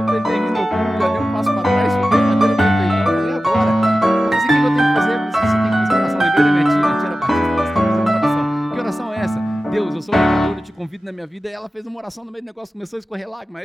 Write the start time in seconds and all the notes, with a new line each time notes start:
Already playing: A2
0.08 D5 D6
0.25 F#3 A3 D4 B4 B5
0.55 A4 F#5 A5
0.71 F#2 A3
1.00 C#5 A5 C#6
1.17 A2 C#4
1.46 D5 D6
1.64 G2 B3 B4 F#5 B5
2.03 C#6
2.11 A2 C#4 D5 D6
2.41 D5 D6
2.58 G2 F#5 F#6
2.90 E5 E6
3.06 E3 B3 E4 D5 D6
3.45 C#5 A#5 C#6
3.54 A2
3.83 E5 E6
4.01 G3 A#3 E4 C#5 C#6
4.32 A#5 A#6
4.49 D3 A5 A6
4.78 G5 G6
4.95 F#3 A3 D4 F#5 D6 F#6
5.34 E5 C#6 E6
5.43 A2
5.72 F#5 F#6
5.90 G3 B3 C#4 E5 E6
6.20 G5 G6
6.37 D3 F#5 F#6
6.65 E5 E6
6.82 F#3 A3 D4 D5 A5 D6
7.22 C#6
7.29 E2 E3 G#3 D4 B4 B5
7.58 D5 D6
7.75 A2 G3 A3 E4 C#5 C#6
8.06 E5 E6
8.22 D3 D5 A5 D6
8.70 F#3 A3 D4
9.16 A2
9.64 F#3 A3 D4
10.12 D2 A2 F#3 A3 D4 F#4